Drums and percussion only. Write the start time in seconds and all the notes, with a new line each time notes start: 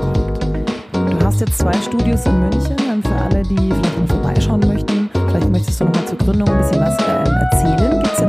0.02 tambourine
0.14 kick, closed hi-hat, tambourine
0.41 closed hi-hat, tambourine
0.67 snare, clap, closed hi-hat, tambourine
0.94 closed hi-hat, tambourine
1.07 tambourine
1.20 kick, closed hi-hat
1.33 tambourine
1.47 kick, closed hi-hat, tambourine
1.73 snare, clap, closed hi-hat, tambourine
1.99 closed hi-hat, tambourine
2.13 kick
2.25 kick, closed hi-hat, tambourine
2.52 closed hi-hat, tambourine
2.65 tambourine
2.78 snare, clap, closed hi-hat, tambourine
3.04 closed hi-hat, tambourine
3.18 tambourine
3.31 kick, closed hi-hat
3.44 tambourine
3.57 kick, closed hi-hat, tambourine
3.70 tambourine
3.83 snare, clap, closed hi-hat, tambourine
4.09 kick, closed hi-hat, tambourine
4.23 tambourine
4.35 kick, closed hi-hat, tambourine
4.62 kick, closed hi-hat, tambourine
4.88 snare, clap, closed hi-hat, tambourine
5.15 closed hi-hat, tambourine
5.28 tambourine
5.42 kick, closed hi-hat
5.54 tambourine
5.68 kick, closed hi-hat, tambourine
5.94 snare, clap, closed hi-hat, tambourine
6.20 kick, closed hi-hat, tambourine
6.34 kick, tambourine
6.46 kick, closed hi-hat, tambourine
6.73 closed hi-hat, tambourine
6.86 tambourine
6.99 snare, clap, closed hi-hat, tambourine
7.25 closed hi-hat, tambourine
7.52 kick, closed hi-hat
7.65 tambourine
7.78 kick, closed hi-hat, tambourine
7.92 tambourine
8.04 snare, clap, closed hi-hat, tambourine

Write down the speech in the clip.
kommt. Du hast jetzt zwei Studios in München. Ähm, für alle, die vielleicht mal vorbeischauen möchten, vielleicht möchtest du noch mal zur Gründung ein bisschen was ähm, erzählen. Gibt's ja